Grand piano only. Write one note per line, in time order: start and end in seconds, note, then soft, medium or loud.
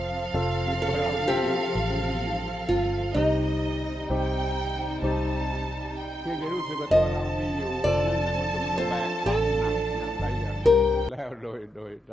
0.00 3.12 F3 medium
0.34 1.25 C4 soft
0.34 1.25 F4 soft
0.34 1.25 A4 medium
1.28 2.19 C4 medium
1.28 2.19 F4 soft
1.28 2.19 A4 medium
3.16 6.87 C3 medium
4.10 5.01 C4 medium
4.10 5.01 D#4 soft
4.10 5.01 G4 medium
5.03 5.94 C4 soft
5.03 5.94 D#4 soft
5.03 5.95 G4 soft
6.92 10.62 F3 medium
7.86 8.76 C4 soft
7.86 8.76 F4 soft
7.86 8.77 A4 medium
8.79 9.69 C4 soft
8.79 9.70 F4 soft
8.79 9.70 A4 soft
10.66 11.09 C3 medium